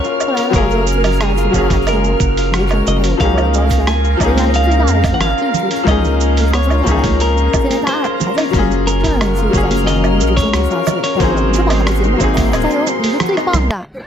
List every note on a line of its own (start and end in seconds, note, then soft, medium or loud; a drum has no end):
0.00 0.48 F#3 medium
0.00 0.49 A#3 medium
0.00 0.37 C#4 medium
0.00 0.50 C#4 medium
0.00 0.10 F#4 medium
0.00 0.51 G#4 loud
0.00 0.53 A#4 loud
0.00 8.49 A#4 medium
0.00 0.57 C#5 medium
0.00 0.51 F5 medium
0.00 3.16 F6 medium
0.04 1.26 F4 loud
0.04 cabasa soft
0.20 cabasa medium
0.20 low woodblock medium
0.37 1.71 C#4 medium
0.37 open hi-hat medium
0.37 cabasa soft
0.50 1.48 F#1 loud
0.50 1.48 F#3 medium
0.50 1.49 A#3 medium
0.50 1.50 C#4 medium
0.50 1.87 A#4 loud
0.50 kick loud
0.50 open hi-hat soft
0.50 cabasa soft
0.56 1.52 G#4 loud
0.56 1.22 A#4 medium
0.56 1.51 F5 medium
0.71 cabasa soft
0.87 cabasa medium
1.04 open hi-hat medium
1.04 cabasa soft
1.04 low woodblock medium
1.20 1.43 F#4 medium
1.20 1.88 G#4 medium
1.20 cross-stick loud
1.20 open hi-hat soft
1.20 cabasa soft
1.37 2.27 F4 loud
1.37 cabasa soft
1.50 2.15 F#1 loud
1.50 3.15 F#3 medium
1.50 3.16 A#3 medium
1.50 3.16 C#4 medium
1.50 kick medium
1.50 cabasa medium
1.56 3.19 G#4 medium
1.56 3.17 F5 medium
1.70 2.71 C#4 medium
1.70 kick loud
1.70 open hi-hat medium
1.70 cabasa soft
1.87 3.20 A#4 loud
1.87 2.84 A#4 medium
1.87 open hi-hat soft
1.87 cabasa soft
1.87 low woodblock medium
2.04 cabasa soft
2.20 2.82 F#1 loud
2.20 2.43 F#4 medium
2.20 kick loud
2.20 cabasa medium
2.37 2.60 F4 medium
2.37 open hi-hat medium
2.37 cabasa soft
2.54 2.93 F#4 medium
2.54 cross-stick loud
2.54 open hi-hat soft
2.54 cabasa soft
2.71 4.37 C#4 medium
2.71 cross-stick soft
2.71 cabasa soft
2.71 low woodblock medium
2.87 3.14 F#1 loud
2.87 4.03 F4 medium
2.87 2.97 D#5 medium
2.87 cabasa medium
3.04 open hi-hat medium
3.04 cabasa soft
3.17 4.15 C#2 loud
3.17 4.15 F3 medium
3.17 4.16 A#3 medium
3.17 4.54 A#4 loud
3.17 8.50 F5 medium
3.17 3.87 F5 loud
3.17 8.50 A#5 medium
3.17 kick loud
3.17 open hi-hat soft
3.17 cabasa soft
3.21 4.17 C#4 medium
3.21 4.18 D#4 medium
3.21 4.19 G#4 medium
3.38 cabasa soft
3.38 low woodblock medium
3.54 cabasa medium
3.70 kick medium
3.70 open hi-hat medium
3.70 cabasa soft
3.87 5.20 G#4 medium
3.87 4.55 G#5 loud
3.87 cross-stick loud
3.87 open hi-hat soft
3.87 cabasa soft
4.03 5.37 F4 loud
4.03 cabasa soft
4.17 4.88 C#2 loud
4.17 5.81 F3 medium
4.17 5.82 A#3 medium
4.17 5.83 C#4 medium
4.17 kick medium
4.17 cabasa medium
4.17 low woodblock medium
4.23 5.84 D#4 medium
4.23 5.85 G#4 loud
4.37 5.71 C#4 medium
4.37 open hi-hat medium
4.37 high conga loud
4.37 cabasa soft
4.54 5.88 A#4 loud
4.54 5.14 F5 medium
4.54 open hi-hat soft
4.54 cabasa soft
4.71 cabasa soft
4.87 5.14 F2 medium
4.87 cabasa medium
5.04 kick loud
5.04 open hi-hat soft
5.04 high conga medium
5.04 cabasa soft
5.04 low woodblock medium
5.14 5.21 F#5 medium
5.20 5.34 G#1 medium
5.20 6.54 G#4 medium
5.20 5.88 F5 loud
5.20 cross-stick medium
5.20 open hi-hat soft
5.20 cabasa soft
5.37 6.71 F4 loud
5.37 cabasa soft
5.54 low conga medium
5.54 cabasa medium
5.71 7.04 C#4 medium
5.71 open hi-hat medium
5.71 cabasa soft
5.83 6.82 C#2 loud
5.83 6.81 F3 medium
5.83 6.82 A#3 medium
5.83 6.83 C#4 medium
5.83 kick loud
5.87 6.84 D#4 medium
5.87 6.85 G#4 loud
5.87 7.20 A#4 medium
5.87 6.55 D#5 loud
5.87 open hi-hat soft
5.87 cabasa soft
5.87 low woodblock medium
6.05 cabasa soft
6.21 cabasa medium
6.37 open hi-hat medium
6.37 cabasa soft
6.53 7.87 G#4 medium
6.53 7.21 C#5 loud
6.53 cross-stick loud
6.53 open hi-hat soft
6.53 cabasa soft
6.70 8.04 F4 loud
6.70 cabasa soft
6.70 low woodblock medium
6.83 7.48 C#2 loud
6.83 8.48 F3 medium
6.83 8.49 A#3 medium
6.83 8.50 C#4 medium
6.83 kick medium
6.83 cabasa medium
6.89 8.51 D#4 medium
6.89 8.52 G#4 loud
7.04 8.37 C#4 medium
7.04 kick loud
7.04 open hi-hat medium
7.04 high conga medium
7.04 cabasa soft
7.20 8.53 A#4 loud
7.20 7.88 A#4 medium
7.20 open hi-hat soft
7.20 cabasa soft
7.37 cabasa soft
7.53 kick loud
7.53 high bongo medium
7.53 cabasa medium
7.53 low woodblock medium
7.70 open hi-hat medium
7.70 high conga medium
7.70 cabasa soft
7.87 10.15 G#4 medium
7.87 8.35 C5 medium
7.87 cross-stick medium
7.87 open hi-hat soft
7.87 cabasa soft
8.04 9.27 F4 loud
8.04 cross-stick soft
8.04 cabasa soft
8.20 high bongo medium
8.20 low conga medium
8.20 cabasa medium
8.37 9.71 C#4 medium
8.37 open hi-hat medium
8.37 high bongo soft
8.37 cabasa soft
8.37 low woodblock medium
8.51 9.48 F#1 loud
8.51 9.48 F#3 medium
8.51 9.49 A#3 medium
8.51 9.50 C#4 medium
8.51 13.71 A#4 medium
8.51 9.87 A#4 loud
8.51 11.18 F6 medium
8.51 kick loud
8.51 open hi-hat soft
8.51 cabasa soft
8.56 9.51 F4 medium
8.56 9.52 G#4 loud
8.71 cabasa soft
8.87 9.87 A#4 loud
8.87 cabasa medium
9.04 kick medium
9.04 open hi-hat medium
9.04 cabasa soft
9.21 9.43 F#4 medium
9.21 cross-stick loud
9.21 open hi-hat soft
9.21 cabasa soft
9.21 low woodblock medium
9.37 10.60 F4 medium
9.37 cabasa soft
9.50 10.21 F#1 loud
9.50 11.14 F#3 medium
9.50 11.15 A#3 medium
9.50 11.16 C#4 medium
9.50 kick medium
9.54 11.18 G#4 loud
9.54 11.17 F5 medium
9.54 cabasa medium
9.71 11.04 C#4 medium
9.71 open hi-hat medium
9.71 high conga medium
9.71 cabasa soft
9.87 11.99 A#4 loud
9.87 10.34 D#5 loud
9.87 open hi-hat soft
9.87 cabasa soft
10.04 cabasa soft
10.04 low woodblock medium
10.20 10.47 A#1 medium
10.20 cabasa medium
10.36 10.99 C#5 loud
10.36 kick loud
10.36 open hi-hat medium
10.36 high conga medium
10.36 cabasa soft
10.54 10.67 C#2 medium
10.54 10.77 F#4 medium
10.54 cross-stick medium
10.54 open hi-hat soft
10.54 cabasa soft
10.70 11.93 F4 loud
10.70 cabasa soft
10.87 low conga medium
10.87 cabasa medium
10.87 low woodblock medium
11.04 12.43 C#4 medium
11.04 11.20 C#5 loud
11.04 open hi-hat medium
11.04 cabasa soft
11.17 12.15 G#1 loud
11.17 12.15 F#3 medium
11.17 12.16 A#3 medium
11.17 12.16 C4 medium
11.17 12.54 G#4 loud
11.17 13.53 C5 medium
11.17 13.71 C6 medium
11.17 kick loud
11.17 open hi-hat soft
11.17 cabasa soft
11.22 12.17 D#4 medium
11.22 12.18 G#4 loud
11.37 cabasa soft
11.54 high bongo medium
11.54 cabasa medium
11.70 open hi-hat medium
11.70 cabasa soft
11.70 low woodblock medium
11.87 13.20 F#4 medium
11.87 cross-stick loud
11.87 open hi-hat soft
11.87 cabasa soft
12.04 13.37 D#4 loud
12.04 cabasa soft
12.16 12.52 G#1 loud
12.16 13.71 F#3 medium
12.16 13.71 A#3 medium
12.16 13.71 C4 medium
12.16 kick medium
12.16 cabasa medium
12.22 13.71 D#4 medium
12.22 13.71 G#4 loud
12.37 13.70 C4 medium
12.37 kick loud
12.37 open hi-hat medium
12.37 high conga medium
12.37 cabasa soft
12.53 12.67 D#1 medium
12.53 13.71 G#4 loud
12.53 open hi-hat soft
12.53 cabasa soft
12.53 low woodblock medium
12.70 cabasa soft
12.87 high bongo medium
12.87 cabasa medium
13.04 open hi-hat medium
13.04 high conga medium
13.04 cabasa soft
13.20 13.71 F#4 medium
13.20 cross-stick loud
13.20 open hi-hat soft
13.20 low conga medium
13.20 cabasa soft
13.37 13.71 D#4 loud
13.37 cross-stick soft
13.37 cabasa soft
13.37 low woodblock medium
13.53 13.71 C2 loud
13.53 cross-stick medium
13.53 high bongo medium
13.53 low conga medium
13.53 cabasa medium